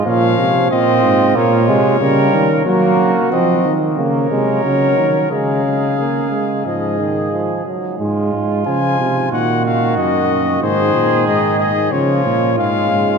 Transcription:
0.06 0.38 A#2 medium
0.06 0.70 F3 medium
0.06 0.70 C#4 medium
0.06 0.70 F5 medium
0.38 0.70 C3 medium
0.71 1.06 A#2 medium
0.71 1.37 C4 medium
0.71 1.99 F4 medium
0.71 1.38 D#5 medium
1.04 1.36 G#2 medium
1.36 1.70 A#2 medium
1.36 1.68 A#3 medium
1.36 2.65 C#5 medium
1.69 2.00 C3 medium
1.69 2.00 G#3 medium
2.01 2.33 C#3 medium
2.01 2.50 G3 medium
2.01 2.65 A#4 medium
2.34 2.65 D#3 medium
2.66 3.15 F#3 medium
2.66 3.34 A#3 loud
2.66 3.67 F#4 medium
2.66 3.30 A#4 medium
3.32 3.64 F3 medium
3.32 3.75 C4 medium
3.32 3.74 D#5 medium
3.64 3.99 D#3 medium
3.97 4.30 C#3 medium
3.97 4.28 A#3 medium
3.97 5.27 A#4 medium
3.97 5.27 C#5 medium
4.30 4.63 C3 medium
4.30 4.63 G#3 medium
4.64 4.97 C#3 medium
4.64 5.30 F#3 medium
4.98 5.31 D#3 medium
5.31 6.35 C#3 medium
5.31 5.65 G#3 medium
5.31 6.62 G#4 medium
5.31 6.67 F5 medium
5.66 5.98 G#3 medium
5.99 6.31 A#3 medium
6.32 6.65 G#3 medium
6.66 7.62 G#2 medium
6.66 7.01 F3 medium
6.66 7.64 G#4 medium
6.66 7.66 D#5 medium
6.99 7.32 D#3 medium
7.32 7.65 F3 medium
7.66 7.99 F#3 medium
7.99 8.31 G#2 medium
7.99 8.62 G#3 medium
7.99 9.33 F4 medium
8.34 8.66 G#2 medium
8.66 8.98 C#3 medium
8.66 9.30 F3 medium
8.66 9.28 G#5 medium
9.00 9.31 C3 medium
9.31 9.99 A#2 medium
9.31 10.60 D#3 medium
9.31 10.62 F#4 medium
9.31 9.64 F#5 medium
9.65 9.97 F5 medium
9.98 10.62 F#2 medium
9.98 10.61 D#5 medium
10.62 10.94 G#2 medium
10.62 11.76 D#3 medium
10.62 11.90 G#4 medium
10.62 11.26 C5 medium
10.94 11.27 A#2 medium
11.27 11.91 G#2 medium
11.27 11.59 D#5 medium
11.59 11.93 D#5 medium
11.92 12.25 C#3 medium
11.92 12.57 F3 medium
11.92 13.18 F4 medium
11.92 12.58 C#5 medium
12.25 12.60 A#2 medium
12.58 12.91 G#2 medium
12.58 13.18 G#3 medium
12.58 13.18 F5 medium
12.91 13.18 G#2 medium

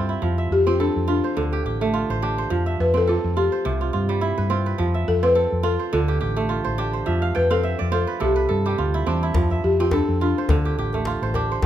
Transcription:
0.00 0.15 G2 medium
0.00 0.27 C3 medium
0.00 0.27 G3 medium
0.00 0.66 C4 medium
0.00 0.44 F4 medium
0.00 0.92 G4 medium
0.00 0.67 A4 medium
0.00 0.26 C5 medium
0.09 1.14 E4 medium
0.09 djembe slap soft
0.22 0.46 F2 medium
0.22 1.41 F3 medium
0.38 1.14 E5 medium
0.51 0.88 F2 medium
0.51 0.68 G4 medium
0.67 2.47 C4 medium
0.67 0.73 F4 medium
0.80 0.93 D4 medium
0.80 2.12 A4 medium
0.96 1.20 F2 medium
1.08 2.19 D4 medium
1.08 1.93 F4 medium
1.24 2.10 C5 medium
1.37 1.61 D2 medium
1.37 2.56 D3 medium
1.53 1.65 G4 medium
1.65 2.02 A1 medium
1.65 2.22 G4 medium
1.81 3.81 A3 medium
1.94 2.72 F4 medium
2.10 2.44 A1 medium
2.10 2.38 C5 medium
2.22 3.90 D4 medium
2.22 3.64 G4 medium
2.38 3.52 C5 medium
2.50 2.75 F2 medium
2.50 3.70 F3 medium
2.66 3.43 E5 medium
2.80 3.17 F2 medium
2.80 2.96 B4 loud
2.94 4.44 C4 medium
2.94 3.09 A4 loud
3.07 3.38 F4 medium
3.07 4.39 A4 medium
3.24 3.48 F2 medium
3.36 3.80 F4 medium
3.36 4.47 G4 medium
3.52 4.44 C5 medium
3.65 3.89 C2 medium
3.65 4.84 C3 medium
3.81 3.93 F4 medium
3.93 4.31 G2 medium
3.93 4.49 F4 medium
4.09 4.84 G3 medium
4.21 4.84 E4 medium
4.38 4.73 G2 medium
4.38 4.66 B4 medium
4.50 5.22 C4 medium
4.50 5.00 F4 medium
4.66 5.29 B4 medium
4.78 5.03 F2 loud
4.78 5.98 F3 medium
4.94 5.69 E5 medium
5.08 5.45 F2 medium
5.08 5.24 A4 loud
5.23 7.03 C4 medium
5.23 5.66 B4 loud
5.35 6.67 A4 medium
5.52 5.76 F2 medium
5.63 6.49 F4 medium
5.63 5.91 A4 medium
5.79 6.64 C5 medium
5.93 6.17 D2 medium
5.93 7.12 D3 medium
5.93 6.75 F4 medium
6.08 6.20 G4 medium
6.21 6.59 A1 medium
6.21 6.78 G4 medium
6.36 8.36 A3 medium
6.49 7.12 F4 medium
6.64 7.01 A1 medium
6.64 6.93 C5 medium
6.78 8.46 D4 medium
6.78 8.19 G4 medium
6.93 7.91 C5 medium
7.06 7.31 F2 loud
7.06 8.26 F3 medium
7.06 7.57 E5 medium
7.22 7.50 F5 medium
7.35 7.73 F2 medium
7.35 7.43 B4 loud
7.35 8.28 G5 medium
7.50 8.13 C4 medium
7.50 7.92 A4 medium
7.50 8.50 F5 medium
7.63 7.98 E5 medium
7.79 8.04 F2 medium
7.79 8.90 D5 medium
7.92 8.78 F4 medium
7.92 8.06 A4 medium
7.92 8.42 C5 medium
8.07 8.35 B4 medium
8.20 8.45 C2 medium
8.20 9.40 C3 medium
8.20 9.04 G4 medium
8.20 8.48 A4 medium
8.36 9.12 B4 medium
8.49 8.74 G2 medium
8.49 9.80 A4 medium
8.66 9.40 G3 medium
8.66 10.07 G4 medium
8.78 9.04 D2 medium
8.78 9.29 F4 medium
8.94 9.22 E4 medium
9.06 9.32 E2 medium
9.06 9.80 C4 medium
9.06 10.75 D4 medium
9.23 10.27 E4 medium
9.34 9.59 F2 medium
9.34 10.54 F3 medium
9.34 djembe slap medium
9.34 djembe bass medium
9.50 10.27 E5 medium
9.50 djembe tone soft
9.63 10.01 F2 medium
9.63 9.79 G4 medium
9.63 djembe slap soft
9.80 11.60 C4 medium
9.80 9.93 F4 medium
9.91 10.06 D4 medium
9.91 11.25 A4 medium
9.91 djembe slap medium
9.91 djembe tone medium
10.09 10.32 F2 medium
10.21 11.31 D4 medium
10.21 11.07 F4 medium
10.38 11.22 C5 medium
10.49 10.73 D2 loud
10.49 11.65 D3 medium
10.49 djembe slap medium
10.49 djembe tone medium
10.49 djembe bass medium
10.65 10.78 G4 medium
10.78 11.15 A1 medium
10.78 11.35 G4 medium
10.93 11.65 A3 medium
10.93 djembe tone medium
11.05 11.65 F4 medium
11.05 djembe slap medium
11.22 11.56 A1 medium
11.22 11.51 C5 medium
11.34 11.65 D4 medium
11.34 11.65 G4 medium
11.34 djembe tone medium
11.52 11.65 C5 medium

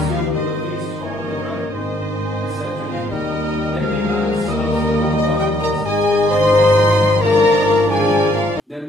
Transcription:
0.00 0.26 D#2 medium
0.00 0.26 D#3 medium
0.00 0.36 D#3 medium
0.00 0.11 G3 medium
0.00 0.11 A#3 medium
0.00 0.34 A#3 medium
0.00 0.36 A#3 medium
0.00 0.34 D#4 medium
0.00 0.79 D#4 medium
0.00 0.10 G4 medium
0.00 0.36 G4 medium
0.00 0.10 A#4 medium
0.00 0.11 A#4 medium
0.00 0.21 D#5 medium
0.10 0.21 F4 medium
0.10 0.36 A#4 medium
0.10 0.32 F5 medium
0.10 0.33 F5 medium
0.22 3.81 D#5 medium
0.34 1.00 G#1 soft
0.34 1.06 G#2 soft
0.34 1.00 G#2 soft
0.34 3.07 D#3 soft
0.34 1.00 D#3 soft
0.34 1.00 C4 soft
0.34 1.03 D#4 medium
0.34 1.00 C5 soft
0.34 1.01 C5 soft
0.34 1.05 D#5 soft
0.34 1.03 D#5 soft
0.34 1.00 D#5 soft
0.58 1.06 C4 soft
0.80 1.49 D#4 soft
0.80 1.06 G#4 soft
1.03 1.73 G1 soft
1.03 1.75 G2 soft
1.03 1.73 G2 soft
1.03 1.72 D#3 soft
1.03 1.73 A#3 medium
1.03 1.70 C#4 soft
1.03 1.73 A#4 medium
1.03 1.73 A#4 soft
1.03 1.73 C#5 soft
1.03 1.74 C#5 soft
1.03 1.72 D#5 soft
1.27 1.75 C#4 soft
1.50 2.18 D#4 soft
1.50 1.75 A#4 soft
1.73 3.09 G#1 medium
1.73 3.13 G#2 soft
1.73 3.09 G#2 soft
1.73 2.67 D#3 soft
1.73 2.64 C4 medium
1.73 3.08 C4 soft
1.73 3.11 C5 soft
1.73 2.63 C5 medium
1.73 3.09 C5 soft
1.73 2.64 C5 medium
1.73 3.09 D#5 soft
1.73 3.11 G#5 soft
1.96 2.86 C4 soft
2.19 3.33 D#4 soft
2.42 3.13 C5 soft
2.65 3.11 F3 soft
2.65 3.13 G#4 soft
2.88 3.13 C4 soft
2.88 3.09 F4 medium
2.88 3.10 F5 medium
3.11 3.80 D#2 medium
3.11 3.82 D#3 medium
3.11 3.81 G3 medium
3.11 3.76 G3 medium
3.11 5.82 A#3 medium
3.11 3.80 D#4 medium
3.11 3.79 A#4 medium
3.11 3.78 D#5 medium
3.11 3.82 D#5 medium
3.11 3.79 D#5 medium
3.11 3.79 G5 medium
3.34 3.56 D#4 soft
3.57 3.82 D#4 soft
3.57 3.82 G4 soft
3.80 4.48 D2 medium
3.80 4.50 D3 medium
3.80 4.47 F3 medium
3.80 4.45 F3 medium
3.80 4.47 G#3 medium
3.80 4.47 G#4 medium
3.80 4.47 A#4 medium
3.80 4.48 F5 medium
3.80 4.47 F5 medium
4.02 5.87 A#3 soft
4.25 4.50 F4 soft
4.25 5.38 A#4 medium
4.48 5.83 D#2 medium
4.48 5.87 D#3 medium
4.48 5.83 G3 medium
4.48 5.82 G3 medium
4.48 5.17 A#3 loud
4.48 5.16 A#4 medium
4.48 5.17 A#4 medium
4.48 5.83 D#5 medium
4.48 5.84 D#5 medium
4.48 5.83 G5 medium
4.71 5.60 D#4 soft
4.93 5.87 G4 medium
5.16 5.39 D#4 loud
5.16 5.39 D#5 medium
5.16 5.25 D#5 medium
5.39 5.50 G4 loud
5.39 5.87 A#4 medium
5.39 5.45 G5 medium
5.39 5.48 G5 medium
5.62 6.29 D#4 medium
5.62 5.85 A#4 loud
5.62 5.70 A#5 medium
5.62 5.87 A#5 medium
5.85 8.53 G#1 medium
5.85 7.20 G#2 medium
5.85 8.53 G#2 medium
5.85 7.17 D#3 medium
5.85 6.92 G#3 medium
5.85 7.17 D#4 medium
5.85 6.30 G#4 loud
5.85 6.92 D#5 medium
5.85 7.19 D#5 medium
5.85 6.30 G#5 loud
5.85 6.74 G#5 medium
5.85 6.30 G#5 loud
6.08 6.97 G#3 medium
6.30 6.74 D#4 medium
6.30 7.19 C5 loud
6.30 7.23 C6 loud
6.30 7.21 C6 loud
6.53 8.59 G#4 medium
6.76 7.23 D#4 medium
6.76 7.21 G5 medium
6.98 8.59 G#3 medium
7.21 8.59 G#2 medium
7.21 7.86 F3 medium
7.21 8.41 F3 medium
7.21 8.41 D4 medium
7.21 7.88 A#4 loud
7.21 7.88 A#4 medium
7.21 7.88 D5 medium
7.21 7.86 D5 medium
7.21 7.89 F5 medium
7.21 7.88 A#5 loud
7.21 7.91 A#5 loud
7.44 8.33 A#3 medium
7.67 8.59 D4 medium
7.89 8.56 F3 medium
7.89 8.34 G#4 loud
7.89 8.60 A#4 medium
7.89 8.56 A#4 medium
7.89 8.56 D5 medium
7.89 8.57 D5 medium
7.89 8.56 F5 medium
7.89 8.36 G#5 medium
7.89 8.34 G#5 loud
8.12 8.59 F4 medium
8.34 8.60 A#3 medium
8.34 8.57 F4 medium
8.34 8.57 F5 medium
8.34 8.58 F5 medium
8.57 8.60 D#4 loud
8.57 8.60 D#5 medium

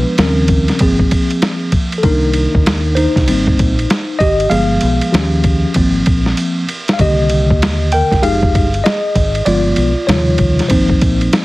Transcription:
0.00 0.15 F3 medium
0.00 0.15 G#3 soft
0.00 0.15 B3 medium
0.00 0.15 D4 medium
0.00 0.14 B4 medium
0.18 0.69 D#2 loud
0.18 0.77 C#3 medium
0.18 0.77 F3 medium
0.18 0.78 G3 soft
0.18 0.78 C4 medium
0.18 0.77 C#4 medium
0.18 0.83 A#4 medium
0.18 snare loud
0.18 hi-hat pedal soft
0.18 ride medium
0.48 kick medium
0.48 ride medium
0.68 snare soft
0.68 ride soft
0.79 1.06 G#1 loud
0.79 2.00 F3 medium
0.79 2.00 A#3 soft
0.79 1.70 C4 medium
0.79 1.70 G#4 medium
0.79 kick medium
0.79 ride medium
0.99 kick medium
1.11 kick medium
1.11 ride medium
1.31 ride soft
1.42 snare loud
1.42 hi-hat pedal soft
1.42 ride medium
1.72 kick medium
1.72 ride medium
1.92 ride soft
1.98 2.03 A4 medium
2.03 2.45 C2 loud
2.03 3.23 D#3 medium
2.03 3.24 A#3 soft
2.03 3.24 D4 medium
2.03 2.93 D#4 medium
2.03 2.99 A#4 medium
2.03 kick loud
2.03 ride medium
2.33 ride medium
2.55 3.06 D#2 medium
2.55 kick medium
2.66 snare loud
2.66 hi-hat pedal soft
2.66 ride medium
2.95 4.17 D#4 medium
2.95 4.23 C5 medium
2.95 ride medium
3.16 3.25 C2 medium
3.16 kick medium
3.16 snare soft
3.16 ride soft
3.27 3.53 G#1 loud
3.27 3.72 G3 medium
3.27 3.72 A#3 medium
3.27 3.73 C4 medium
3.27 ride medium
3.47 kick medium
3.59 3.85 A#1 medium
3.59 kick medium
3.59 ride medium
3.79 ride soft
3.90 snare loud
3.90 hi-hat pedal soft
3.90 ride medium
4.19 4.46 G#1 medium
4.19 4.49 G4 medium
4.19 4.51 D#5 loud
4.19 kick medium
4.19 ride medium
4.40 ride soft
4.49 4.77 G1 loud
4.49 5.09 F3 medium
4.49 5.09 G#3 soft
4.49 5.10 B3 medium
4.49 5.71 G#4 medium
4.49 5.70 F5 medium
4.49 ride medium
4.81 4.99 B1 medium
4.81 ride medium
5.01 ride soft
5.12 5.64 D#2 loud
5.12 5.71 F3 medium
5.12 5.72 C#4 medium
5.12 5.71 G4 medium
5.12 snare loud
5.12 hi-hat pedal soft
5.12 ride medium
5.44 kick medium
5.44 ride medium
5.74 6.01 G#1 medium
5.74 6.63 F3 medium
5.74 6.64 A#3 soft
5.74 6.64 C4 medium
5.74 kick medium
5.74 ride medium
6.06 6.32 A#1 medium
6.06 kick medium
6.06 ride medium
6.26 snare soft
6.37 hi-hat pedal soft
6.37 ride medium
6.69 ride medium
6.88 snare medium
6.88 ride soft
6.93 6.98 F5 medium
6.99 7.51 C2 loud
6.99 8.20 D3 medium
6.99 8.19 D#3 medium
6.99 8.20 A#3 soft
6.99 7.89 G4 medium
6.99 7.95 D#5 medium
6.99 kick loud
6.99 ride medium
7.29 ride medium
7.50 8.01 D#2 medium
7.50 kick medium
7.62 snare loud
7.62 hi-hat pedal soft
7.62 ride medium
7.92 8.21 A#4 medium
7.92 8.24 G5 medium
7.92 ride medium
8.11 8.21 C2 medium
8.11 kick medium
8.11 snare soft
8.11 ride soft
8.22 8.55 F1 medium
8.22 8.67 G#3 soft
8.22 8.68 D#4 medium
8.22 8.67 G4 medium
8.22 8.81 G#4 medium
8.22 8.86 F5 loud
8.22 ride medium
8.43 kick medium
8.55 8.80 G1 medium
8.55 kick loud
8.55 ride medium
8.74 ride soft
8.84 9.42 G#4 medium
8.84 9.48 D#5 medium
8.84 snare loud
8.84 hi-hat pedal soft
8.84 ride medium
9.15 9.41 G#1 medium
9.15 kick medium
9.15 ride medium
9.35 ride soft
9.45 9.72 G1 loud
9.45 9.90 F3 medium
9.45 9.91 G#3 soft
9.45 9.91 B3 medium
9.45 10.05 F4 medium
9.45 10.09 D5 medium
9.45 ride medium
9.76 9.93 B1 medium
9.76 ride medium
10.07 10.59 D#2 medium
10.07 10.67 C3 medium
10.07 10.67 C#3 medium
10.07 10.67 F3 soft
10.07 10.67 G3 soft
10.07 10.66 F4 medium
10.07 10.65 C#5 medium
10.07 snare loud
10.07 hi-hat pedal medium
10.07 ride medium
10.38 kick medium
10.38 ride medium
10.59 snare soft
10.59 ride soft
10.68 10.96 G#1 loud
10.68 11.45 F3 medium
10.68 11.45 A#3 soft
10.68 11.45 C4 medium
10.68 11.45 D#4 medium
10.68 11.45 C5 medium
10.68 kick medium
10.68 ride medium
10.89 kick medium
11.01 11.27 A#1 medium
11.01 kick medium
11.01 ride medium
11.21 ride soft
11.33 snare loud
11.33 hi-hat pedal soft
11.33 ride medium

